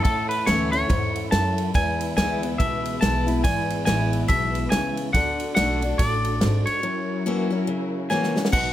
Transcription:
0.00 1.71 C#4 medium
0.00 1.71 E4 medium
0.00 5.11 E4 medium
0.00 1.71 A4 medium
0.00 1.72 A4 medium
0.00 0.29 A4 medium
0.00 1.71 C#5 medium
0.00 1.72 F#5 medium
0.05 0.46 E2 medium
0.05 0.87 A2 medium
0.05 kick loud
0.05 ride medium
0.29 0.47 B4 loud
0.29 ride medium
0.46 0.89 D2 loud
0.46 0.72 E3 medium
0.46 0.72 A3 medium
0.46 0.72 C#4 medium
0.46 0.71 E4 loud
0.46 0.71 C#5 loud
0.46 snare loud
0.46 ride medium
0.72 0.90 C#4 soft
0.72 0.89 E4 medium
0.72 1.28 C#5 loud
0.72 ride medium
0.89 1.31 E2 medium
0.89 1.31 G#2 medium
0.89 kick loud
0.89 ride medium
1.15 ride medium
1.31 1.73 F#2 medium
1.31 1.74 F#2 medium
1.31 1.71 A5 medium
1.31 snare loud
1.31 ride medium
1.58 ride medium
1.74 2.56 E2 medium
1.74 2.16 E2 medium
1.74 5.12 E3 medium
1.74 5.11 G#3 medium
1.74 5.12 G#3 medium
1.74 5.10 E4 medium
1.74 5.11 B4 medium
1.74 5.12 B4 medium
1.74 5.11 E5 medium
1.74 2.15 G#5 loud
1.74 kick loud
1.74 ride medium
2.01 ride medium
2.17 2.58 D2 medium
2.17 2.42 E3 medium
2.17 2.42 G#3 medium
2.17 2.42 B3 loud
2.17 2.42 E4 loud
2.17 2.61 G#5 loud
2.17 snare loud
2.17 ride medium
2.43 2.60 B3 medium
2.43 2.59 E4 medium
2.43 ride medium
2.58 3.01 C#2 medium
2.58 3.42 B2 medium
2.58 2.99 E5 loud
2.58 kick loud
2.58 ride medium
2.85 ride medium
3.01 3.44 B1 medium
3.01 3.26 E3 medium
3.01 3.27 G#3 medium
3.01 3.27 B3 medium
3.01 3.26 E4 medium
3.01 3.43 A5 loud
3.01 snare loud
3.01 ride medium
3.27 3.44 B3 soft
3.27 3.44 E4 medium
3.27 ride medium
3.44 3.86 G#1 medium
3.44 4.26 E2 loud
3.44 3.84 G#5 loud
3.44 kick loud
3.44 ride medium
3.70 ride medium
3.85 4.28 A1 loud
3.85 4.27 E3 medium
3.85 4.28 G#3 medium
3.85 4.28 B3 loud
3.85 4.28 E4 medium
3.85 4.28 G#5 loud
3.85 snare loud
3.85 ride medium
4.13 ride medium
4.28 4.71 B1 medium
4.28 4.70 B2 medium
4.28 4.70 E5 loud
4.28 kick loud
4.28 ride medium
4.55 ride medium
4.70 5.13 C#2 medium
4.70 5.13 C#3 medium
4.70 5.11 G#5 medium
4.70 snare loud
4.70 ride medium
4.97 ride medium
5.13 5.56 D2 medium
5.13 6.82 D3 medium
5.13 5.55 D3 loud
5.13 6.80 D4 medium
5.13 6.82 D4 medium
5.13 6.82 F#4 medium
5.13 6.81 F#4 medium
5.13 6.82 A4 medium
5.13 6.81 A4 medium
5.13 6.81 D5 medium
5.13 5.54 F#5 loud
5.13 kick loud
5.13 ride medium
5.40 ride medium
5.55 5.98 B1 medium
5.55 5.81 D3 medium
5.55 5.81 A3 medium
5.55 5.82 D4 medium
5.55 5.80 F#4 medium
5.55 6.00 F#5 medium
5.55 snare loud
5.55 ride medium
5.81 5.99 D4 soft
5.81 5.98 F#4 medium
5.81 ride medium
5.98 6.40 A1 medium
5.98 6.40 A2 medium
5.98 6.65 D5 medium
5.98 kick loud
5.98 ride medium
6.24 ride medium
6.41 6.66 G#1 loud
6.41 6.82 G#2 medium
6.41 snare loud
6.41 ride medium
6.66 8.07 C#5 medium
6.66 muted upright bass stroke soft
6.66 ride medium
6.82 7.65 F#2 medium
6.82 8.52 F#3 medium
6.82 8.52 C#4 medium
6.82 8.50 E4 medium
6.82 8.52 E4 medium
6.82 8.50 F#4 medium
6.82 8.50 A#4 medium
6.82 8.52 A#4 medium
6.82 8.50 C#5 medium
7.26 7.51 E3 medium
7.26 7.51 A#3 medium
7.26 7.51 C#4 loud
7.26 7.49 F#4 medium
7.50 7.68 C#4 medium
7.50 7.68 F#4 medium
7.67 8.50 C#3 medium
8.10 8.35 E3 medium
8.10 8.35 A#3 medium
8.10 8.36 C#4 loud
8.10 8.34 F#4 medium
8.10 8.52 G#5 medium
8.10 snare medium
8.23 snare medium
8.36 8.53 C#4 medium
8.36 8.53 F#4 medium
8.36 snare medium
8.45 snare medium
8.52 8.72 B1 medium
8.52 8.72 B2 medium
8.52 8.72 D#4 medium
8.52 8.72 F#4 medium
8.52 8.72 B4 medium
8.52 8.72 D#5 medium
8.52 8.72 F#5 loud
8.52 kick loud
8.52 crash loud

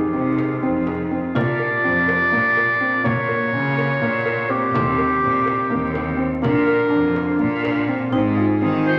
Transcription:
0.00 1.33 D#3 medium
0.00 1.33 G#3 medium
0.00 1.07 D#4 medium
0.00 1.33 F4 medium
0.00 1.08 G4 medium
0.13 0.56 C3 medium
0.13 0.33 C4 medium
0.13 frame drum soft
0.37 0.58 G#4 medium
0.37 frame drum soft
0.63 1.25 F2 medium
0.63 0.82 C4 medium
0.86 1.06 G#4 medium
0.86 frame drum soft
1.11 1.31 C4 medium
1.34 1.77 A#2 medium
1.34 3.03 C3 medium
1.34 1.55 A#3 medium
1.34 4.71 A#3 medium
1.34 3.03 D4 medium
1.34 3.10 F4 medium
1.34 3.06 D5 loud
1.34 frame drum medium
1.59 1.79 A#4 medium
1.84 2.25 F2 medium
1.84 2.04 C4 medium
2.08 2.28 A#4 medium
2.08 frame drum soft
2.32 2.94 A#2 medium
2.32 2.52 A#3 medium
2.57 2.76 A#4 medium
2.57 frame drum soft
2.80 3.00 C4 medium
3.03 3.46 A#2 medium
3.03 3.24 A#3 medium
3.03 4.79 A#3 medium
3.03 4.72 F4 medium
3.03 4.72 F#4 medium
3.03 4.52 C#5 medium
3.03 frame drum medium
3.29 3.48 A#4 medium
3.53 3.95 C#3 medium
3.53 3.73 C#4 medium
3.78 3.97 A#4 medium
3.78 frame drum soft
4.02 4.64 A#2 medium
4.02 4.21 A#3 medium
4.26 4.45 A#4 medium
4.26 frame drum soft
4.50 4.70 C4 medium
4.50 6.17 G4 medium
4.74 5.16 D#2 medium
4.74 6.26 D#3 medium
4.74 4.94 A#3 medium
4.74 6.26 C4 medium
4.74 6.49 C4 medium
4.74 6.26 G4 medium
4.74 frame drum medium
4.98 5.18 A#4 medium
5.22 5.64 A#2 medium
5.22 5.42 C4 medium
5.46 5.66 A#4 medium
5.46 frame drum soft
5.70 6.34 D#2 medium
5.70 5.90 A#3 medium
5.94 6.14 A#4 medium
5.94 frame drum soft
6.17 6.38 C4 medium
6.42 6.85 A#2 medium
6.42 8.11 D3 medium
6.42 6.62 A#3 medium
6.42 8.11 A#3 medium
6.42 7.85 D4 medium
6.42 8.11 F4 medium
6.42 7.61 A#4 loud
6.42 frame drum medium
6.67 6.87 A#4 medium
6.90 7.33 F2 medium
6.90 7.11 D4 medium
7.15 7.35 A#4 medium
7.15 frame drum soft
7.39 8.02 A#2 loud
7.39 7.59 A#3 medium
7.63 7.84 A#4 medium
7.63 frame drum soft
7.88 8.08 C4 medium
7.88 frame drum soft
8.12 8.54 G#2 medium
8.12 8.99 C3 medium
8.12 8.99 A#3 medium
8.12 8.32 C4 medium
8.12 8.99 D#4 medium
8.12 8.99 G#4 medium
8.37 8.57 F4 medium
8.61 8.99 D#3 medium
8.61 8.81 C4 medium
8.86 8.99 F4 medium
8.86 8.99 C5 loud

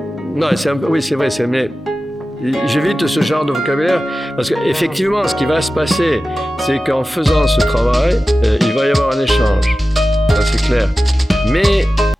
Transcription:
0.00 1.82 G#2 medium
0.00 1.82 D#3 medium
0.00 1.82 C4 medium
0.00 0.16 D#4 soft
0.00 0.84 G#4 medium
0.00 1.86 C5 medium
0.00 1.19 D#5 medium
0.00 shaker soft
0.17 1.17 D#4 medium
0.17 shaker medium
0.35 shaker soft
0.51 snare medium
0.51 shaker soft
0.69 shaker soft
0.85 1.19 G#4 medium
0.85 shaker medium
1.03 shaker soft
1.19 1.93 D#4 medium
1.19 1.86 G#4 medium
1.19 1.94 D#5 medium
1.19 shaker soft
1.36 shaker soft
1.53 shaker medium
1.70 shaker soft
1.86 4.53 C#3 medium
1.86 4.53 G#3 medium
1.86 4.53 F4 medium
1.86 4.55 G#4 medium
1.86 shaker soft
2.03 shaker soft
2.20 shaker medium
2.37 shaker soft
2.48 shaker soft
2.53 2.86 C#4 medium
2.53 3.53 F4 medium
2.53 3.23 G#4 medium
2.53 3.89 C#5 medium
2.59 shaker soft
2.87 3.87 C#4 medium
2.87 shaker medium
3.04 shaker soft
3.21 3.56 C#5 medium
3.21 snare medium
3.21 shaker soft
3.38 shaker soft
3.54 3.87 F4 medium
3.54 3.86 F5 medium
3.63 shaker medium
3.72 shaker soft
3.88 5.22 C#4 medium
3.88 4.63 F4 medium
3.88 5.24 C#5 medium
3.88 4.36 F5 medium
3.88 shaker soft
4.06 shaker soft
4.22 shaker medium
4.39 shaker soft
4.55 7.23 D#2 medium
4.55 7.23 C#3 medium
4.55 7.23 F#4 medium
4.55 7.25 A#4 medium
4.55 shaker soft
4.73 shaker soft
4.89 shaker medium
5.07 shaker soft
5.23 5.57 D#4 medium
5.23 6.23 F#4 medium
5.23 5.91 A#4 medium
5.23 6.58 C#5 medium
5.23 shaker soft
5.40 shaker soft
5.57 6.57 D#4 medium
5.57 shaker medium
5.74 shaker soft
5.91 6.35 C#5 medium
5.91 snare medium
5.91 shaker soft
6.24 6.57 F#4 medium
6.24 shaker medium
6.36 6.59 C#5 medium
6.41 shaker soft
6.58 7.59 D#4 medium
6.58 7.32 F#4 medium
6.58 7.33 C#5 medium
6.58 7.06 D#5 medium
6.58 shaker soft
6.75 shaker soft
6.92 shaker medium
7.09 shaker soft
7.26 8.22 G#1 loud
7.26 9.95 C5 medium
7.26 7.61 D#5 loud
7.26 kick loud
7.26 open hi-hat medium
7.26 shaker soft
7.43 shaker soft
7.59 7.92 D#4 medium
7.59 8.26 G#4 medium
7.59 9.28 D#5 medium
7.59 8.64 F5 loud
7.59 kick medium
7.59 shaker medium
7.77 open hi-hat soft
7.77 shaker soft
7.93 9.27 D#4 medium
7.93 open hi-hat medium
7.93 shaker soft
8.11 open hi-hat soft
8.11 shaker soft
8.27 8.55 C2 loud
8.27 9.28 G#4 medium
8.27 shaker medium
8.44 open hi-hat soft
8.44 shaker soft
8.61 9.24 D#5 loud
8.61 snare medium
8.61 open hi-hat medium
8.61 shaker soft
8.78 open hi-hat soft
8.78 shaker soft
8.94 kick loud
8.94 shaker medium
9.12 open hi-hat soft
9.12 shaker soft
9.28 9.74 A#1 loud
9.28 10.28 D#4 medium
9.28 10.29 G#4 medium
9.28 9.76 C5 loud
9.28 10.29 D#5 medium
9.28 open hi-hat medium
9.28 shaker medium
9.45 shaker soft
9.62 shaker medium
9.79 10.92 G#1 medium
9.79 open hi-hat soft
9.79 shaker soft
9.91 shaker soft
9.96 10.30 D#5 loud
9.96 open hi-hat medium
9.96 shaker soft
10.01 shaker soft
10.12 shaker soft
10.29 10.62 D#4 medium
10.29 10.96 G#4 medium
10.29 11.98 D#5 medium
10.29 11.34 F5 loud
10.29 kick loud
10.29 shaker soft
10.35 shaker soft
10.41 shaker soft
10.46 open hi-hat soft
10.46 shaker medium
10.52 shaker medium
10.58 shaker medium
10.63 11.96 D#4 medium
10.63 open hi-hat medium
10.63 shaker soft
10.80 open hi-hat soft
10.80 shaker soft
10.96 11.24 C2 loud
10.96 11.98 G#4 medium
10.96 shaker medium
11.05 shaker soft
11.08 shaker medium
11.13 open hi-hat soft
11.19 shaker medium
11.30 11.58 F#1 medium
11.30 11.64 D#5 loud
11.30 kick medium
11.30 snare medium
11.30 open hi-hat medium
11.30 shaker soft
11.47 open hi-hat soft
11.47 shaker soft
11.64 12.14 G#1 loud
11.64 11.97 C#5 medium
11.64 kick loud
11.64 shaker medium
11.72 open hi-hat soft
11.81 shaker soft
11.97 12.14 D#4 medium
11.97 12.14 G#4 medium
11.97 12.14 C5 medium
11.97 12.14 D#5 medium
11.97 open hi-hat medium
11.97 shaker soft

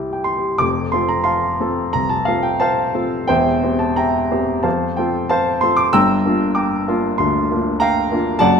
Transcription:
0.00 0.57 C2 soft
0.00 0.24 C4 medium
0.00 0.63 E4 soft
0.00 0.38 G4 soft
0.13 0.51 G5 soft
0.24 0.60 C6 medium
0.38 0.61 G4 soft
0.58 0.92 F1 medium
0.58 0.93 F2 medium
0.58 0.93 D6 medium
0.92 1.56 C4 soft
0.92 1.56 F4 soft
0.92 1.56 A4 soft
0.92 1.09 C6 medium
1.09 1.26 A#5 medium
1.24 1.89 F5 soft
1.24 1.89 A5 soft
1.24 1.93 C6 medium
1.60 1.91 C4 soft
1.60 1.91 F4 soft
1.60 1.91 A4 medium
1.93 2.27 C2 soft
1.93 2.10 A#5 medium
2.09 2.27 A5 medium
2.25 2.91 C4 soft
2.25 2.91 F4 soft
2.25 2.91 A4 soft
2.25 2.43 F5 medium
2.43 2.60 G5 medium
2.60 3.25 C5 medium
2.60 3.26 F5 medium
2.60 3.29 A5 medium
2.94 3.26 C4 soft
2.94 3.26 F4 soft
2.94 3.26 A4 soft
3.27 3.62 E1 medium
3.27 3.63 E2 medium
3.27 3.63 C5 medium
3.27 3.77 E5 medium
3.27 3.80 G5 medium
3.63 4.27 C4 soft
3.63 4.27 G4 soft
3.63 4.27 C5 soft
3.79 3.97 A5 medium
3.96 4.60 E5 medium
3.96 4.61 G5 medium
3.96 4.64 A#5 medium
4.31 4.61 C4 soft
4.31 4.61 G4 medium
4.31 4.62 C5 soft
4.63 4.97 F2 medium
4.63 4.95 C5 soft
4.63 4.95 F5 soft
4.63 4.97 A5 medium
4.97 5.58 C4 soft
4.97 5.58 F4 soft
4.97 5.59 A4 soft
4.97 5.30 G5 medium
5.29 5.60 C5 medium
5.29 5.60 F5 medium
5.29 5.62 A5 medium
5.61 5.91 C4 soft
5.61 5.91 F4 soft
5.61 5.91 A4 soft
5.61 5.77 C6 medium
5.77 5.93 D6 medium
5.93 6.25 G1 medium
5.93 6.25 G2 medium
5.93 6.53 G5 medium
5.93 6.53 A#5 medium
5.93 6.56 E6 loud
6.25 6.83 A#3 soft
6.25 6.83 D4 soft
6.25 6.84 F4 medium
6.55 7.14 G5 soft
6.55 7.15 A#5 soft
6.55 7.18 D6 medium
6.88 7.16 A#3 soft
6.88 7.16 D4 soft
6.88 7.16 F4 medium
7.18 7.50 D2 medium
7.18 7.82 C6 medium
7.51 8.09 A#3 soft
7.51 8.09 D4 soft
7.51 8.09 F4 soft
7.80 8.38 F5 medium
7.80 8.38 G5 medium
7.80 8.41 A#5 medium
8.12 8.39 A#3 soft
8.12 8.39 D4 soft
8.12 8.39 F4 medium
8.39 8.59 F#1 medium
8.39 8.59 F#2 medium
8.39 8.59 D5 medium
8.39 8.59 F#5 medium
8.39 8.59 A5 loud

